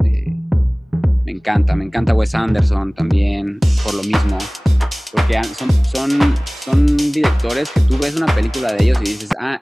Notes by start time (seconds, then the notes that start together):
0.00 kick
0.26 high conga
0.52 kick, low conga
0.93 high conga
1.04 kick
1.55 kick
1.71 high conga
1.97 low conga
2.07 kick
2.33 high conga
2.48 low conga
2.58 kick, low conga
3.00 high conga
3.11 kick
3.62 kick, closed hi-hat, crash
3.77 snare, closed hi-hat
3.88 closed hi-hat, open hi-hat
4.03 closed hi-hat
4.14 kick, snare, clap, closed hi-hat
4.29 closed hi-hat
4.40 snare, closed hi-hat, open hi-hat
4.55 closed hi-hat
4.66 kick, closed hi-hat
4.81 clap, closed hi-hat
4.91 closed hi-hat, open hi-hat
5.07 closed hi-hat
5.18 kick, snare, clap, closed hi-hat
5.33 closed hi-hat
5.43 closed hi-hat, open hi-hat
5.58 snare, closed hi-hat
5.69 kick, closed hi-hat
5.84 closed hi-hat
5.95 closed hi-hat, open hi-hat
6.10 snare, closed hi-hat
6.21 kick, snare, clap, closed hi-hat
6.36 closed hi-hat
6.46 open hi-hat
6.62 closed hi-hat
6.73 kick, closed hi-hat
6.87 closed hi-hat
6.99 closed hi-hat, open hi-hat
7.14 closed hi-hat
7.24 kick, snare, clap, closed hi-hat
7.40 closed hi-hat
7.49 snare, closed hi-hat, open hi-hat
7.65 snare, closed hi-hat
7.76 kick, closed hi-hat
7.91 snare, closed hi-hat
8.02 closed hi-hat, open hi-hat
8.17 closed hi-hat
8.28 kick, snare, clap, closed hi-hat
8.43 closed hi-hat
8.54 snare, closed hi-hat, open hi-hat
8.69 closed hi-hat
8.79 kick, closed hi-hat
8.95 clap, closed hi-hat
9.06 closed hi-hat, open hi-hat
9.20 closed hi-hat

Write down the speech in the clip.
Eh, me encanta, me encanta Wes Anderson también, por lo mismo, porque son, son, son directores que tú ves una película de ellos y dices, ah,